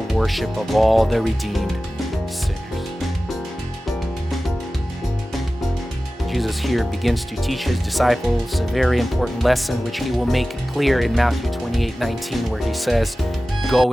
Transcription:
Already playing: F3 G3 C4 D#4 F4 A#4 F5 G#5
0.10 F1, kick, ride
0.25 ride
0.38 G#1 G3 C4 F4 A#4 D#5, hi-hat pedal
0.54 snare, ride
0.68 C2, snare, ride
0.83 kick, ride
0.96 F1 G3 C4 F4 A#4 D#5, hi-hat pedal
1.12 ride
1.25 C2, ride
1.41 ride
1.54 F2 G3 C4 F4 A#4 C5, kick, snare, hi-hat pedal
1.69 kick, ride
1.84 D2, ride
1.98 snare, ride
2.12 F2 G3 C4 F4 A#4 D#5, kick, hi-hat pedal
2.28 ride
2.42 F1, kick, ride
2.56 muted upright bass stroke, ride
2.71 F1 G3 C4 F4 A#4 C5, hi-hat pedal
2.86 ride
3.00 F2, snare, ride
3.15 kick, ride
3.28 D2 G3 C4 F4 A#4 C5, hi-hat pedal
3.45 snare, ride
3.58 F1, ride
3.74 ride
3.86 F2 G3 C4 F4 A#4 D5, kick, hi-hat pedal
4.02 muted upright bass stroke, kick, ride
4.16 D#2, ride
4.30 snare, ride
4.45 F1 G3 C4 F4 A#4 F5, kick, hi-hat pedal
4.60 snare, ride
4.75 F1, kick, ride
4.90 snare, ride
5.02 G#1 G3 C4 F4 A#4 F5, hi-hat pedal
5.19 ride
5.32 C2, snare, ride
5.48 kick, ride
5.61 F1 G3 C4 F4 A#4 F5, snare, hi-hat pedal
5.77 snare, ride
5.91 C2, ride
6.05 ride
6.19 F2 G3 C4 F4 A#4 F5, kick, snare, hi-hat pedal
6.35 kick, ride
6.48 D2, ride
6.63 snare, ride
6.77 F2 G3 C4 F4 A#4 F5, kick, hi-hat pedal
6.93 ride
7.08 F1, kick, ride
7.22 muted upright bass stroke, ride
7.36 F1 G3 C4 F4 A#4 D5, hi-hat pedal
7.51 ride
7.65 F2, snare, ride
7.80 kick, ride
7.94 D2 G3 C4 F4 A#4 D#5, hi-hat pedal
8.10 snare, ride
8.24 F1, ride
8.39 ride
8.52 F2 G3 C4 F4 A#4 D#5, kick, snare, hi-hat pedal
8.68 muted upright bass stroke, kick, ride
8.82 D#2 G5, ride
8.98 snare, ride
9.11 F1 G3 C4 F4 A#4 D#5, kick, hi-hat pedal
9.26 muted upright bass stroke, snare, ride
9.41 F1, kick, ride
9.56 snare, ride
9.68 G#1 G3 C4 F4 A#4 D5, hi-hat pedal
9.86 ride
9.99 C2, snare, ride
10.14 kick, ride
10.27 F1 G3 C4 F4 A#4 D#5, snare, hi-hat pedal
10.44 ride
10.57 C2, ride
10.74 ride
10.85 F2 G3 C4 F4 A#4 D#5, kick, snare, hi-hat pedal
11.02 kick, ride
11.14 D2, ride
11.30 snare, ride
11.43 F2 G3 C4 F4 A#4 D#5, kick, hi-hat pedal
11.60 snare, ride
11.74 F1, kick, ride
11.88 snare, ride
12.01 F1 G3 C4 F4 A#4 F5, hi-hat pedal
12.18 muted upright bass stroke, ride
12.32 F2, snare, ride
12.46 kick, ride
12.60 D2 G3 C4 F4 A#4 D#5, snare, hi-hat pedal
12.75 ride
12.90 F1, ride
13.05 ride
13.19 F2 G3 C4 F4 A#4 D#5, kick, snare, hi-hat pedal
13.34 muted upright bass stroke, kick, ride
13.49 G1 G#5, ride
13.63 snare, ride
13.77 F1 G3 C4 F4 A#4 D#5, kick, hi-hat pedal

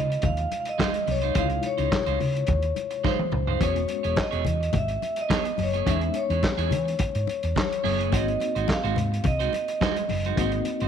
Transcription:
Already playing: C3 C#3 G#3 D#4 F4 D#5
0.10 muted clean electric guitar stroke, closed hi-hat
0.22 D#2 F5, muted clean electric guitar stroke, kick, closed hi-hat, muted conga, low conga
0.37 muted clean electric guitar stroke, closed hi-hat
0.52 closed hi-hat, muted conga
0.60 F5
0.65 D#5, muted clean electric guitar stroke, closed hi-hat
0.78 G#3 D#4 F4 C5, kick, snare, clap, high conga
0.94 muted clean electric guitar stroke, closed hi-hat
1.07 C2, muted clean electric guitar stroke, open hi-hat, high conga
1.11 C#5
1.21 G#3 D#4 F4 C5, closed hi-hat
1.34 C#2 C3 G#3 D#4 E4 F4 C5, kick, closed hi-hat, muted conga
1.39 F5
1.44 F4
1.49 muted clean electric guitar stroke, closed hi-hat
1.63 C#5, muted clean electric guitar stroke, closed hi-hat, muted conga
1.78 C#2 G#3 D#4 F4 C5, closed hi-hat
1.91 muted clean electric guitar stroke, kick, snare, clap, high conga
2.06 C#2 G#3 D#4 F4 C5, closed hi-hat
2.19 C#3, muted clean electric guitar stroke, open hi-hat, low conga
2.34 muted clean electric guitar stroke, closed hi-hat
2.47 D#2, muted clean electric guitar stroke, kick, closed hi-hat, muted conga, low conga
2.62 muted clean electric guitar stroke, closed hi-hat
2.76 closed hi-hat, muted conga
2.91 muted clean electric guitar stroke, closed hi-hat
3.04 G#3 D#4 F4 C5, kick, snare, high conga
3.19 muted clean electric guitar stroke, high tom
3.32 C#2, muted clean electric guitar stroke, mid tom, high conga
3.47 G#3 D#4 F4 C5, floor tom
3.60 E1 G#3 B3 C#4 E4 F#4 G#4 C#5, kick, closed hi-hat, muted conga
3.76 muted clean electric guitar stroke, closed hi-hat
3.88 muted clean electric guitar stroke, closed hi-hat, muted conga
4.03 E1 B3 E4 G#4 C#5, closed hi-hat
4.16 kick, snare, clap, high conga
4.21 D#5
4.31 E1 B3 E4 G#4 C#5, closed hi-hat
4.45 E2, muted clean electric guitar stroke, closed hi-hat, low conga
4.61 muted clean electric guitar stroke, closed hi-hat
4.73 G#1, muted clean electric guitar stroke, kick, closed hi-hat, muted conga, low conga
4.77 E5
4.88 muted clean electric guitar stroke, closed hi-hat
5.02 closed hi-hat, muted conga
5.16 muted clean electric guitar stroke, closed hi-hat
5.21 D#5
5.29 B3 E4 G#4 C#5, kick, snare, clap, high conga
5.45 muted clean electric guitar stroke, closed hi-hat
5.58 F#1, muted clean electric guitar stroke, open hi-hat, high conga
5.63 C#5
5.74 B3 E4 G#4 C#5, closed hi-hat
5.86 E2 G#3 B3 C#4 D#4 E4 G#4 C#5 E5, kick, closed hi-hat, muted conga
6.01 muted clean electric guitar stroke, closed hi-hat
6.14 C#5, muted clean electric guitar stroke, closed hi-hat, muted conga
6.30 E2 B3 E4 G#4 C#5, closed hi-hat
6.43 muted clean electric guitar stroke, kick, snare, clap, high conga
6.57 E2 B3 E4 G#4 C#5, closed hi-hat
6.71 E3, muted clean electric guitar stroke, closed hi-hat, low conga
6.85 muted clean electric guitar stroke, closed hi-hat
6.99 muted clean electric guitar stroke, kick, closed hi-hat, muted conga
7.15 G#2, muted clean electric guitar stroke, closed hi-hat
7.27 closed hi-hat, muted conga
7.43 E2, muted clean electric guitar stroke, closed hi-hat
7.56 C#5, muted clean electric guitar stroke, kick, snare, clap, high conga
7.70 muted clean electric guitar stroke, closed hi-hat
7.84 F#1 B3 E4 G#4 C#5, open hi-hat, high conga
7.99 B3 E4 G#4 C#5, closed hi-hat
8.10 G#1 G#3 A#3 C4 D#4 F#4 C5, kick, closed hi-hat, muted conga
8.15 D#5
8.27 muted clean electric guitar stroke, closed hi-hat
8.40 muted clean electric guitar stroke, closed hi-hat, muted conga
8.55 G#1 G#3 D#4 F#4 C5, closed hi-hat
8.68 F5, kick, snare, clap, high conga
8.84 G#1 G#3 D#4 F#4 C5, closed hi-hat
8.96 G#2, muted clean electric guitar stroke, closed hi-hat, low conga
9.12 muted clean electric guitar stroke, closed hi-hat
9.24 C2 D#5, muted clean electric guitar stroke, kick, closed hi-hat, muted conga, low conga
9.39 G#3 D#4 F#4 C5, closed hi-hat
9.53 muted clean electric guitar stroke, closed hi-hat, muted conga
9.68 muted clean electric guitar stroke, closed hi-hat
9.81 G#3 D#4 F#4 C5, kick, snare, clap, high conga
9.96 muted clean electric guitar stroke, closed hi-hat
10.09 F#1, muted clean electric guitar stroke, open hi-hat, high conga
10.25 G#3 D#4 F#4 C5, closed hi-hat
10.36 G#1 G#3 A#3 C4 D#4 F#4, kick, closed hi-hat, muted conga
10.40 F#4 C5
10.52 muted clean electric guitar stroke, closed hi-hat
10.65 muted clean electric guitar stroke, closed hi-hat, muted conga
10.80 G#1 G#3 D#4 F#4 C5, closed hi-hat

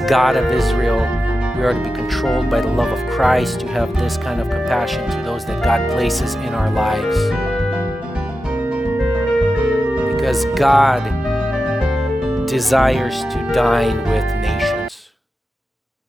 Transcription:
Already playing: F4 A4
0.00 G1 D3 C5
0.15 A#3 F4 A4 A#4 D5 G5
0.28 F4 A#4 D5 G5
0.41 D2 A#4 D5 G5
0.57 G1 G3 A#3 F4 A4 A#4 D5 G5
0.71 A#4 D5 G5
0.78 G4
0.84 F4, muted cavaquinho stroke
0.98 D2 A#3 F4 A4 A#4 D5 G5
1.13 G1 D3
1.28 A#3 F4 A4 A#4 D5 G5
1.41 F4 A#4 D5 G5
1.54 G1 G#3 D#4 G4 A#4 D5 G5
1.69 F1 F3 D#4 G#4 C5 F5
1.84 G#4 C5 F5
1.97 D#4 G#4 C5 F5
2.10 C2 G#3 D#4 G4, muted cavaquinho stroke
2.25 F1 C3 F5
2.40 G#3 D#4 G4 G#4 C5 F5
2.52 D#4 G#4 C5 D#5 F5
2.66 G#1 G#4 C5 F5
2.80 A#1 A#2 G#3 D4 F4 G4 A#4 D5 G#5
2.96 A#4 D5 G#5
3.08 A#4, muted cavaquinho stroke
3.22 F2 G#3 D4 G4 A#4 D5 G#5
3.38 A#1 F3
3.53 G#3 D4 G4 A#4 D5 G#5
3.66 D4 A#4 D5 G#5
3.79 F2 G3 D4 F4 A#4 D5 G#5
3.94 D#2 D#3 D4 G4 D5 D#5
4.10 G4 D5 D#5
4.22 D4 G4 D5 D#5
4.35 A#1 G3 D4 F4, muted cavaquinho stroke
4.49 D#2 A#2 D5
4.64 G3 D4 F4 G4 D5 D#5
4.76 D4 G4 C5 D5 D#5
4.91 A#1 G4 D5 D#5
5.06 D#2 D#3 G3 D4 F4 G4 D5 D#5
5.22 G4 D5 D#5
5.35 muted cavaquinho stroke
5.47 A#1 G3 D4 F4 G4 D5 D#5
5.62 D#2 A#2 A#4 F5
5.77 G3 D4 F4 G4 D5 D#5
5.89 D4 G4 D5 D#5
6.03 A#1 G#3 C4 F4 G4 D5 D#5
6.17 D2 D3 F4 G#4 C5 D5
6.33 G#4 C5 D5
6.45 F4 G#4 C5 D5
6.59 G#2 G#3 C4 F4, muted cavaquinho stroke
6.74 D2 D3 C5
6.89 G#3 C4 F4 G#4 C5 D5
7.02 F4 G#4 A#4 C5 D5
7.16 G#2 G#4 C5 D5
7.30 G1 G2 F3 B3 D4 G4 B4 F5
7.46 B4 F5
7.59 G2, muted cavaquinho stroke
7.71 F3 B3 D4 G4 B4 F5
7.87 F2 D3
8.02 F3 B3 D4 G4 B4 F5
8.15 D2 D4 G4 B4 F5
8.29 D#3 A#3 D4 G4 B4 F5
8.43 C2 C3 D#4 A#4 C5 D#5
8.58 A#4 C5 D#5
8.71 D#4 A#4 C5 D#5
8.85 G2 D#3 A#3 D4, muted cavaquinho stroke
8.99 C2 G2 C5
9.14 D#3 A#3 D4 A#4 C5 D#5
9.26 D#4 A#4 C5 D#5
9.41 G2 A#4 C5 D#5
9.55 C2 C3 D#3 A#3 D4 D#4 A4 A#4 C5 D#5
9.71 A#4 C5 D#5
9.84 G4, muted cavaquinho stroke
9.97 G2 D#3 A#3 D4 A#4 C5 D#5
10.12 C2 G2
10.27 D#3 A#3 D4 A#4 C5 D#5
10.40 D#4 A#4 C5 D#5
10.53 A#1 G3 C4 D#4 A#4 C5 D#5
10.68 A1 A2 G4 A4 C5 D#5 G5
10.83 C5 D#5 G5
10.97 A4 C5 D#5 G5
11.10 D#2 G3 C4 D#4, muted cavaquinho stroke
11.25 A1 A2 D#5
11.39 G3 C4 D#4 C5 D#5 G5
11.52 A4 C5 D5 D#5 G5
11.66 A1 C5 D#5 G5
11.80 D2 D3 C4 F#4 A4 C5 D5
11.96 A4 C5 D5
12.08 A4, muted cavaquinho stroke
12.22 A1 C4 F#4 A4 C5 D5
12.37 D2 A2
12.51 C4 F#4 A4 C5 D5
12.64 F#4 A4 C5 D5
12.78 A1 A#3 F4 A4 C5 D5
12.92 G1 G3 F4 G4 A#4 D5 G5
13.08 A#4 D5 G5
13.20 F4 A#4 D5 G5
13.34 D2 A#3 F4 A4, muted cavaquinho stroke
13.48 G1 D3 A#4
13.64 A#3 F4 A4 A#4 D5 G5
13.77 F4 A4 A#4 D5 G5
13.90 D2 A#4 D5 G5
14.05 G1 G3 A#3 F4 A4 A#4 D5 G5
14.20 A#4 D5 G5
14.33 muted cavaquinho stroke
14.46 D2 A#3 F4 A4 A#4 D5 G5
14.61 G1 D3 D5
14.76 A#3 F4 A4 A#4 D5 G5

